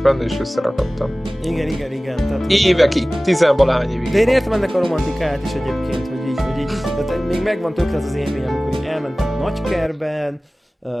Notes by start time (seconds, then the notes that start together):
Already playing: A1 E4
0.08 A3 C4 E4 A4
0.30 A3 C4 D4 E4 A4, snare, ride
0.54 C4
0.78 E1 A2 E3 A3 C4 E4 A4, kick, ride
1.25 A3 C4 E4 A4, snare, ride
1.48 A3 C4 E4 A4
1.71 A3 C4 E4 A4, snare, ride
1.95 A3 C4 E4 A4
2.17 D2 D3 A3 D4 F4 A4, kick, ride
2.41 E4
2.64 A3 D4 F4 A4, snare, ride
2.88 D4 E4 F4 A4
3.11 A3 D4 F4 G4 A4, snare, ride
3.33 D4 F4 A4
3.59 A1 A2 E3 A3 C4 E4 A4, kick, ride
4.04 A3 C4 E4 A4, snare, ride
4.29 A3 C4 E4 A4
4.52 A3 C4 E4 A4 C6, snare
4.68 snare
4.75 A3 C4 E4 A4
4.83 snare
4.91 G4
4.98 A1 A2 E3 A3 C4 E4 A4, kick, crash
5.44 A3 C4 D4 E4 A4 E5, snare, closed hi-hat
5.61 A4
5.68 A3 C4 E4 A4 C5
5.92 A3 C4 E4 A4, snare, closed hi-hat
6.15 A3 C4 E4 A4
6.38 E1 A2 E3 A3 C4 E4 A4 E5, kick, closed hi-hat
6.84 A3 C4 E4 A4 C5 D5, snare, closed hi-hat
7.09 A3 C4 E4 A4 C5
7.32 A3 C4 E4 A4 B4, snare, closed hi-hat
7.78 D2 D3 A3 D4 F4 G4 A4 D5 E5, kick, closed hi-hat
8.00 F5
8.25 A3 D4 F4 A4, snare, closed hi-hat
8.48 C4 D4 F4 A4
8.72 A3 D4 F4 A4, snare, closed hi-hat
8.96 D4 F4 A4
9.18 A1 A2 E3 A3 C4 E4 A4 C5 D5 F5, kick, closed hi-hat
9.40 E5
9.65 A3 C4 E4 A4 C5, snare, closed hi-hat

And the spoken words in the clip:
benne, és összerakadtam. Igen, igen, igen. Tehát, Évekig, tizenvalahány évig. De én értem ennek a romantikáját is egyébként, hogy így, hogy így tehát még megvan tökre az az élmény, amikor így elmentem a nagykerben,